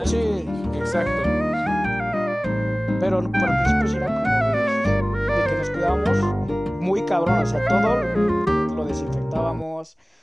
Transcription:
<<
  \new Staff \with { instrumentName = "Clarinet" } { \time 4/4 \key ees \major \tempo 4 = 100 r4 r16 bes'16 c''16 des''16 d''16 ees''16 f''16 aes''16 g''16 f''16 ees''16 d''16 | c''4 r8 g''16 f''16 fis''16 a'16 c''16 fes''16 fis''16 fes''16 d''16 des''16 | d''16 f'16 bes'16 d''16 c''16 ces''16 bes'16 aes'16 bes'16 f'16 r4. | f''16 aes'16 c''16 f''16 ees''16 c''16 aes'16 f'16 g'8 r4. | }
  \new Staff \with { instrumentName = "Nylon-string guitar" } { \time 4/4 \key ees \major << { <g d' f'>8 r16 <g d' f'>8. <g d' f'>8 <g d' f'>8 r16 <g d' f'>8. <g d' f'>16 r16 | <g c' ees'>8 r16 <g c' ees'>8. <g c' ees'>16 r16 <a c' fis'>8 r16 <a c' fis'>8. <a c' fis'>8 | <d' f' bes'>8. <d' f' bes'>8. <d' f' bes'>16 r16 <d' f' bes'>8. <d' f' bes'>8. <d' f' bes'>8 | <aes des' f'>8 r16 <aes des' f'>8. <aes des' f'>8 <bes des' g'>8. <bes des' g'>8. <bes des' g'>16 r16 | } \\ { ees4 bes,4 ees4 bes,4 | a,4 a,4 d4 a,4 | g4 d4 g4 d4 | bes,4 f4 ees4 bes,4 | } >> }
  \new Staff \with { instrumentName = "Upright bass" } { \clef bass \time 4/4 \key ees \major ees,4 ees,8. bes,,16 ees,8. ees,16 bes,,8 r8 | a,,4 a,,8. c,16 d,8. d,16 a,,8 r8 | g,,4 g,,8. d,16 g,,8. g,,16 d,8 r8 | bes,,4 bes,,8. f,16 ees,8. ees,16 c,8 bes,,8 | }
>>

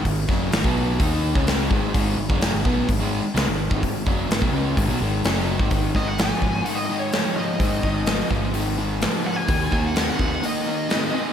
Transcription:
<<
  \new Staff \with { instrumentName = "Lead electric guitar" } { \time 4/4 \key gis \dorian \tempo 4 = 127 r1 | r1 | r1 | r8 dis''16 fis''16 gis''4 fis''16 dis''16 dis''16 cis''8. dis''8~ |
dis''4. r2 fis''16 gis''16~ | gis''8. fis''8 fis''8. dis''2 | }
  \new Staff \with { instrumentName = "Overdriven electric guitar" } { \clef bass \time 4/4 \key gis \dorian <gis, dis>8 <fis, cis fis>8 <gis, dis>16 <b, fis b>8. <dis ais dis'>8. <cis gis cis'>8. <gis, dis gis>8 | <gis, dis gis>8 <gis, dis>16 <fis, cis fis>8 <gis, dis>16 <b, fis b>8 <gis, dis>16 <gis, dis gis>8 r16 <cis gis>16 <gis, dis>8 <gis, dis>16 | <gis, dis>8 <fis, cis fis>8 <gis, dis>16 <b, fis>16 <cis gis cis'>8 <gis, dis>16 <b, fis>16 <gis, dis gis>8 <fis, cis fis>8. <gis, dis>16 | <gis, dis>8 <gis, dis>8 <gis, eis>8 <gis, eis>8 <gis, dis>8 <gis, dis>8 <gis, eis>8 <gis, eis>8 |
<gis, dis>8 <gis, dis>8 <gis, eis>8 <gis, eis>8 <gis, dis>8 <gis, dis>8 <gis, eis>8 <gis, eis>8 | <dis ais>8 <dis ais>8 <dis bis>8 <dis bis>8 <dis ais>8 <dis ais>8 <dis bis>8 <dis bis>8 | }
  \new Staff \with { instrumentName = "Overdriven electric guitar" } { \clef bass \time 4/4 \key gis \dorian <gis, dis>8 <fis, cis fis>8 <gis, dis>16 <b, fis b>8. <dis ais dis'>8. <cis gis cis'>8. <gis, dis gis>8 | <gis, dis gis>8 <gis, dis>16 <fis, cis fis>8 <gis, dis>16 <b, fis b>8 <gis, dis>16 <gis, dis gis>8 r16 <cis gis>16 <gis, dis>8 <gis, dis>16 | <gis, dis>8 <fis, cis fis>8 <gis, dis>16 <b, fis>16 <cis gis cis'>8 <gis, dis>16 <b, fis>16 <gis, dis gis>8 <fis, cis fis>8. <gis, dis>16 | <gis, dis>8 <gis, dis>8 <gis, eis>8 <gis, eis>8 <gis, dis>8 <gis, dis>8 <gis, eis>8 <gis, eis>8 |
<gis, dis>8 <gis, dis>8 <gis, eis>8 <gis, eis>8 <gis, dis>8 <gis, dis>8 <gis, eis>8 <gis, eis>8 | <dis ais>8 <dis ais>8 <dis bis>8 <dis bis>8 <dis ais>8 <dis ais>8 <dis bis>8 <dis bis>8 | }
  \new Staff \with { instrumentName = "Picked electric bass" } { \clef bass \time 4/4 \key gis \dorian gis,,8 fis,,8 gis,,16 b,,8. dis,8. cis,8. gis,,8 | gis,,8 gis,,16 fis,,8 gis,,16 b,,8 gis,,16 gis,,8 r16 cis,16 gis,,8 gis,,16 | gis,,8 fis,,8 gis,,16 b,,16 cis,8 gis,,16 b,,16 gis,,8 fis,,8. gis,,16 | gis,,8 gis,,4 gis,,8 r2 |
gis,8 gis,,4 gis,,2 r8 | dis,8 dis,4 dis,8 r2 | }
  \new DrumStaff \with { instrumentName = "Drums" } \drummode { \time 4/4 <hho bd>8 <bd sn>8 <hho sn>16 bd8. <hho bd>8. bd16 <hho sn>8 bd8 | <hho bd>8. bd16 <hho sn>8 bd8 <hho bd>4 <hho sn>8. bd16 | <hho bd>8 bd8 <hho sn>16 bd8. <hho bd>4 <hho sn>8. bd16 | <hho bd>8 <bd sn>8 <hho sn>8 bd8 hho4 <hho sn>4 |
<hho bd>8 bd8 <hho sn>8 bd8 hho4 <hho sn>4 | <hho bd>8 <bd sn>8 <hho sn>8 bd8 hho4 <hho sn>4 | }
>>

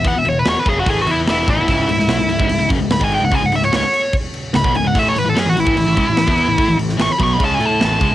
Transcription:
<<
  \new Staff \with { instrumentName = "Lead electric guitar" } { \time 4/4 \key cis \minor \tempo 4 = 147 fis''16 e''16 cis''16 b'16 cis''16 b'16 gis'16 fis'16 gis'16 fis'16 e'16 r16 e'8 e'8~ | e'2~ e'8 r8 b''16 gis''16 g''16 fis''16 | gis''16 fis''16 e''16 cis''16 cis''4 r4 b''8 gis''16 fis''16 | e''16 cis''16 b'16 a'16 gis'16 fis'16 e'2~ e'8~ |
e'8 r8 cis'''16 b''16 cis'''16 b''16 a''16 gis''16 a''8 a''4 | }
  \new Staff \with { instrumentName = "Distorted electric guitar" } { \clef bass \time 4/4 \key cis \minor <e b>16 <e, b,>16 <e, b,>8 <e, b,>16 r16 <fis, cis fis>8 <a, e a>8 <e b e'>8 <e, b, e>8 <a, e>16 <e, b,>16 | <cis, gis, cis>8 <cis, gis,>16 <cis, gis,>16 <b, fis>16 <cis, gis,>16 <cis, gis,>16 <cis, gis,>16 <cis, gis,>16 <cis, gis,>16 <fis, cis>16 <cis, gis,>16 <cis, gis,>16 <gis, dis gis>8 <cis, gis,>16 | <cis gis>16 <cis, gis,>16 <cis, gis,>8 <cis, gis,>16 r4. r16 <cis, gis,>16 <b, fis>16 <cis, gis,>16 <cis, gis,>16 | <a, e a>8 <a, e>16 <a, e>16 <fis cis'>16 <a, e>16 <a, e>16 <a, e>16 <a, e>16 <a, e>16 <cis gis>16 <a, e>16 <a, e>16 <e b e'>8 <a, e>16 |
<a e'>16 <a, e>16 <a, e>8 <a, e>16 r16 <b, fis b>8 <cis gis cis'>8 <a e' a'>8 <a, e a>8 <cis gis>16 a,16 | }
  \new Staff \with { instrumentName = "Distorted electric guitar" } { \clef bass \time 4/4 \key cis \minor r1 | <cis, gis, cis>8 <cis, gis,>16 <cis, gis,>16 <b, fis>16 <cis, gis,>16 <cis, gis,>16 <cis, gis,>16 <cis, gis,>16 <cis, gis,>16 <fis, cis>16 <cis, gis,>16 <cis, gis,>16 <gis, dis gis>8 <cis, gis,>16 | <cis gis>16 <cis, gis,>16 <cis, gis,>8 <cis, gis,>16 r4. r16 <cis, gis,>16 <b, fis>16 <cis, gis,>16 <cis, gis,>16 | <a, e a>8 <a, e>16 <a, e>16 <fis cis'>16 <a, e>16 <a, e>16 <a, e>16 <a, e>16 <a, e>16 <cis gis>16 <a, e>16 <a, e>16 <e b e'>8 <a, e>16 |
<a e'>16 <a, e>16 <a, e>8 <a, e>16 r16 <b, fis b>8 <cis gis cis'>8 <a e' a'>8 <a, e a>8 <cis gis>16 <a, e>16 | }
  \new Staff \with { instrumentName = "Picked electric bass" } { \clef bass \time 4/4 \key cis \minor e,16 e,,16 e,,8 e,,16 r16 fis,,8 a,,8 e,8 e,,8 a,,16 e,,16 | cis,,8 cis,,16 cis,,16 b,,16 cis,,16 cis,,16 cis,,16 cis,,16 cis,,16 fis,,16 cis,,16 cis,,16 gis,,8 cis,,16 | cis,16 cis,,16 cis,,8 cis,,16 r4. r16 cis,,16 b,,16 cis,,16 cis,,16 | a,,8 a,,16 a,,16 fis,16 a,,16 a,,16 a,,16 a,,16 a,,16 cis,16 a,,16 a,,16 e,8 a,,16 |
a,16 a,,16 a,,8 a,,16 r16 b,,8 cis,8 a,8 a,,8 cis,16 a,,16 | }
  \new DrumStaff \with { instrumentName = "Drums" } \drummode { \time 4/4 <cymc bd>8 cymc8 <cymc sn>8 <cymc bd>8 <cymc bd>8 cymc8 <cymc sn>8 <cymc bd>8 | <cymc bd>8 cymc16 sn16 <cymc sn>8 cymc16 bd16 cymc8 <cymc bd>8 <cymc sn>16 bd16 cymc8 | <cymc bd>8 cymc16 sn16 <cymc sn>8 cymc8 <cymc bd>8 cymc8 <cymc sn>16 bd16 cymc8 | <cymc bd>8 cymc8 <cymc sn>8 cymc16 bd16 cymc8 <cymc bd>8 <cymc sn>16 bd16 cymc8 |
<cymc bd>8 cymc16 sn16 <cymc sn>8 <cymc bd>8 <cymc bd>8 cymc8 <cymc sn>8 <cymc bd>8 | }
>>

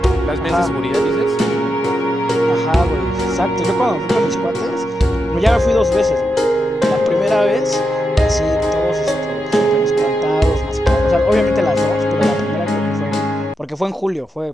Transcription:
<<
  \new Staff \with { instrumentName = "Tine electric piano" } { \time 6/8 \key ges \lydian \tempo 4. = 44 ges'4 aes'4. bes'8 | ges'4. bes'4. | c''4 bes'8 c''4. | ees''4 des''8 aes'4. |
c''4. des''4. | }
  \new Staff \with { instrumentName = "Upright piano" } { \time 6/8 \key ges \lydian <bes, des' ges' bes'>8 <bes, des' ges' bes'>8 <bes, des' ges' bes'>8 <bes, des' ges' bes'>8 <bes, des' ges' bes'>8 <bes, des' ges' bes'>8 | <bes, des' ges' bes'>8 <bes, des' ges' bes'>8 <bes, des' ges' bes'>8 <bes, des' ges' bes'>8 <bes, des' ges' bes'>8 <bes, des' ges' bes'>8 | <c' ees' aes'>8 <c' ees' aes'>8 <c' ees' aes'>8 <c' ees' aes'>8 <c' ees' aes'>8 <c' ees' aes'>8 | <c' ees' aes'>8 <c' ees' aes'>8 <c' ees' aes'>8 <c' ees' aes'>8 <c' ees' aes'>8 <c' ees' aes'>8 |
<aes des' ees' aes'>8 <aes des' ees' aes'>8 <aes des' ees' aes'>8 <aes des' ees' aes'>8 <aes des' ees' aes'>8 <aes des' ees' aes'>8 | }
  \new Staff \with { instrumentName = "String section" } { \clef bass \time 6/8 \key ges \lydian << { bes'2.~ | bes'2. | aes'2.~ | aes'2.~ |
aes'2. | } \\ { <bes, ges des'>2.~ | <bes, ges des'>2. | <c ees>2.~ | <c ees>2. |
<aes, ees des'>2. | } >> }
  \new DrumStaff \with { instrumentName = "Drums" } \drummode { \time 6/8 <hh bd>8 hh8 hh8 <hh sn>8 hh8 hh8 | <hh bd>8 hh8 hh8 <hh sn>8 hh8 <hh bd>8 | <hh bd>8 hh8 hh8 <hh sn>8 hh8 hh8 | <hh bd>8 hh8 hh8 <hh sn>8 hh8 <hh bd>8 |
<hh bd>8 hh8 hh8 <hh sn>8 hh8 hh8 | }
>>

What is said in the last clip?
Las medidas de seguridad, dices. Ajá, güey, exacto. Yo cuando me fui con mis cuates, ya me fui dos veces, güey. La primera vez, así todos, este, súper espantados, mascar... O sea, obviamente las dos, pero la primera creo que fue... Porque fue en julio, fue...